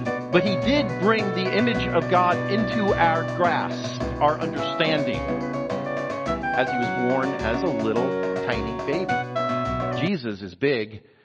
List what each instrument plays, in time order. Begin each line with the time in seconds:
0.05 nylon-string guitar B2 A3 D4 F#4, clarinet D5, pandeiro, maracas, surdo
0.20 pandeiro, maracas
0.33 nylon-string guitar A3 D4 F#4, clarinet C#5, pandeiro, tamborim
0.45 nylon-string guitar B2, pandeiro, tamborim, maracas
0.62 nylon-string guitar B2 F#3, pandeiro, maracas, surdo
0.77 nylon-string guitar A3 D4 F#4, pandeiro, tamborim, maracas
0.89 clarinet B4, pandeiro, maracas
1.02 pandeiro, tamborim, maracas
1.18 nylon-string guitar B2 A3 D4 F#4, clarinet A4, pandeiro, tamborim, maracas, surdo
1.33 pandeiro, maracas
1.45 clarinet B4, pandeiro, tamborim
1.58 nylon-string guitar B2, pandeiro, tamborim, maracas
1.75 nylon-string guitar B2 F#3 A3 D4 F#4, pandeiro, tamborim, maracas, surdo
1.89 pandeiro, maracas
2.01 clarinet D5, pandeiro, tamborim
2.15 nylon-string guitar G3 D4 E4, pandeiro, tamborim, maracas
2.31 nylon-string guitar B2, pandeiro, maracas, surdo
2.46 pandeiro, maracas
2.58 nylon-string guitar G3 D4 E4, pandeiro, tamborim, surdo
2.71 nylon-string guitar B2, pandeiro, tamborim, maracas
2.88 nylon-string guitar B2, pandeiro, maracas, surdo
3.02 nylon-string guitar G3 D4 E4, pandeiro, tamborim, maracas
3.15 pandeiro, maracas
3.28 pandeiro, tamborim, maracas
3.44 nylon-string guitar B2 G3 D4 E4, pandeiro, tamborim, maracas, surdo
3.59 pandeiro, maracas
3.71 pandeiro, tamborim
3.84 nylon-string guitar B2, pandeiro, tamborim, maracas
4.00 nylon-string guitar B2 G3 D4 E4, pandeiro, tamborim, maracas, surdo
4.15 pandeiro, maracas
4.28 pandeiro, tamborim
4.41 nylon-string guitar G3 B3 E4, pandeiro, tamborim, maracas
4.56 nylon-string guitar C#3, clarinet E5, pandeiro, maracas, surdo
4.72 pandeiro, maracas
4.84 nylon-string guitar G3 B3 E4, clarinet C#5, pandeiro, tamborim
4.97 nylon-string guitar C#3, pandeiro, tamborim, maracas
5.13 nylon-string guitar C#3, pandeiro, maracas, surdo
5.28 nylon-string guitar G3 B3 E4, pandeiro, tamborim, maracas
5.41 clarinet B4, pandeiro
5.53 clarinet C#5, pandeiro, tamborim, maracas
5.69 nylon-string guitar C#3 G3 B3 E4, pandeiro, tamborim, maracas, surdo
5.84 clarinet D5, pandeiro, maracas
5.97 pandeiro, tamborim, maracas
6.10 nylon-string guitar C#3, clarinet C#5, pandeiro, tamborim, maracas
6.26 nylon-string guitar C#3 E3 G3 B3 E4, clarinet E5, pandeiro, tamborim, maracas, surdo
6.41 clarinet G5, pandeiro, maracas
6.54 pandeiro, tamborim
6.67 nylon-string guitar C#4 F#4 A#4, clarinet F#5, pandeiro, tamborim, maracas
6.82 nylon-string guitar F#3, pandeiro, maracas, surdo
6.98 pandeiro, maracas
7.10 nylon-string guitar C#4 F#4 A#4, pandeiro, tamborim
7.22 nylon-string guitar F#3, clarinet D5, pandeiro, tamborim, maracas
7.39 nylon-string guitar C#3 F#3, pandeiro, maracas, surdo
7.54 nylon-string guitar C#4 F#4 A#4, pandeiro, tamborim, maracas
7.66 clarinet C#5, pandeiro
7.79 pandeiro, tamborim, maracas
7.96 nylon-string guitar F#3 C#4 F#4 A#4, clarinet A#4, pandeiro, tamborim, maracas, surdo
8.11 pandeiro, maracas
8.23 pandeiro, tamborim
8.36 nylon-string guitar F#3, pandeiro, tamborim, maracas
8.52 nylon-string guitar C#3 F#3 C#4 F#4 A#4, pandeiro, tamborim, maracas, surdo
8.67 pandeiro, maracas
8.79 pandeiro, tamborim, maracas
8.93 nylon-string guitar D4 F#4 C#5, pandeiro, tamborim, maracas
9.08 nylon-string guitar B2 B3, clarinet F#5, pandeiro, maracas, surdo
9.23 pandeiro, maracas
9.35 nylon-string guitar D4 F#4 C#5, clarinet E5, pandeiro, tamborim
9.49 nylon-string guitar B2, pandeiro, tamborim, maracas
9.65 nylon-string guitar B2 F#3, pandeiro, maracas, surdo
9.80 nylon-string guitar D4 F#4 C#5, pandeiro, tamborim, maracas
9.92 clarinet D5, pandeiro